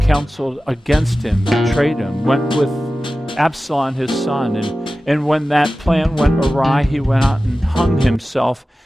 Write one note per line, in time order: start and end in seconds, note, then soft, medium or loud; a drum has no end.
0.00 0.15 D#3 medium
0.00 0.11 G3 soft
0.00 0.14 B3 soft
0.00 0.16 F4 medium
0.14 brush sweep soft
0.14 snare soft
0.92 1.11 A#2 medium
0.92 snare soft
1.12 1.31 D2 soft
1.31 1.51 G2 medium
1.46 1.69 D#3 soft
1.46 1.69 A#3 soft
1.46 1.70 D4 soft
1.46 1.69 F4 medium
1.46 snare soft
1.51 1.67 A#2 medium
1.71 3.25 C3 medium
1.71 brush sweep soft
1.71 snare soft
2.25 2.47 D#3 medium
2.25 2.48 A#3 soft
2.25 2.48 D4 soft
2.25 2.48 G4 medium
2.50 snare medium
3.04 snare soft
3.28 brush sweep soft
3.28 snare soft
4.08 4.86 F3 soft
4.08 4.87 A#3 soft
4.08 4.87 C#4 soft
4.08 4.87 G4 soft
4.08 snare soft
4.62 snare soft
4.86 brush sweep soft
4.86 snare soft
5.64 snare medium
5.86 6.04 F3 medium
6.05 6.23 D3 medium
6.17 6.41 D#3 medium
6.17 6.41 G#3 soft
6.17 6.41 A#3 soft
6.17 6.42 G4 medium
6.17 snare soft
6.26 6.40 E3 medium
6.42 brush sweep soft
6.42 snare soft
6.46 6.64 D#3 medium
6.64 6.83 D3 medium
6.83 7.02 C3 medium
7.04 7.19 A#2 medium
7.21 7.44 G#2 medium
7.21 snare medium
7.44 7.62 C2 soft
7.62 7.81 D#2 medium
7.74 7.98 D#3 soft
7.74 7.98 G#3 soft
7.74 7.98 A#3 soft
7.74 7.98 G4 medium
7.74 snare soft
7.85 7.99 G2 medium
8.00 8.16 G#2 medium
8.00 brush sweep soft
8.00 snare soft